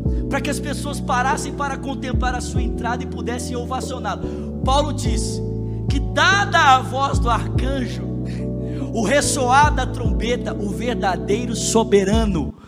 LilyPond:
<<
  \new Staff \with { instrumentName = "String section" } { \time 6/8 \key b \minor \tempo 4. = 48 r2. | r2. | r2. | <a' e'' cis'''>2.~ |
<a' e'' cis'''>2. | }
  \new Staff \with { instrumentName = "Tine electric piano" } { \time 6/8 \key b \minor << { a'4 <fis fis'>8 <e e'>4 r8 | <fis fis'>4 <d' d''>8 <d' cis''>8 <b b'>4 | <a a'>4 <fis fis'>8 <e e'>4 r8 | <fis fis'>4 <d' d''>8 <d' cis''>8 <b b'>4 |
a'4 <fis fis'>8 <e e'>4 r8 | } \\ { <a d' e' cis''>2. | <gis d'>8 r4. <gis d' fis'>8 r8 | <g b cis' fis'>4. r4. | <a d' e' cis''>4. r8 <a d' e' cis''>8 r8 |
<a d' e' cis''>8 r2 r8 | } >> }
  \new Staff \with { instrumentName = "Clean electric guitar" } { \time 6/8 \key b \minor <b, a d' e'>16 a16 e'16 a16 d'16 a16 <b, e'>16 a16 e'16 a16 d'16 a16 | <e gis'>16 b16 gis'16 b16 d'16 b16 <e gis'>16 b16 gis'16 b16 d'16 b16 | <a, fis'>16 g16 fis'16 g16 cis'16 g16 <a, fis'>16 g16 fis'16 g16 cis'16 g16 | <b, d'>16 e16 d'16 e16 a16 e16 <b, d'>16 e16 d'16 e16 a16 e16 |
<b, d'>16 e16 d'16 e16 a16 e16 <b, d'>16 e16 d'16 e16 a16 e16 | }
  \new Staff \with { instrumentName = "Fretless electric bass" } { \clef bass \time 6/8 \key b \minor b,,2~ b,,8 d,8 | e,2 d,8 gis,,8 | a,,2~ a,,8 a,,8 | b,,2 a,,8 a,,8 |
b,,2~ b,,8 d,8 | }
  \new DrumStaff \with { instrumentName = "Drums" } \drummode { \time 6/8 <hh bd>8 hh8 hh8 <hh ss>8 hh8 <hh bd>8 | <hh bd>8 hh8 hh8 <hh ss>8 hh8 <hh bd>8 | <hh bd>8 hh8 <hh bd>8 <hh ss>8 hh8 <hh bd>8 | <hh bd>8 hh8 hh8 <hh sn>8 hh8 <hh bd>8 |
<hh bd>8 hh8 hh8 <hh sn>8 hh8 <hh bd>8 | }
>>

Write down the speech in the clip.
Para que as pessoas parassem para contemplar a sua entrada e pudessem ovacioná-lo. Paulo diz que, dada a voz do arcanjo, o ressoar da trombeta, o verdadeiro soberano